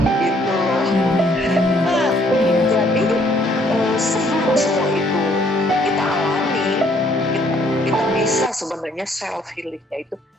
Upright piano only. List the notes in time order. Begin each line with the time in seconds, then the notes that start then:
0.06 G5
1.19 E5
1.56 E5
1.94 D5
2.31 C5
4.48 C5
4.56 D5
5.69 F#5
6.81 E5
7.93 A5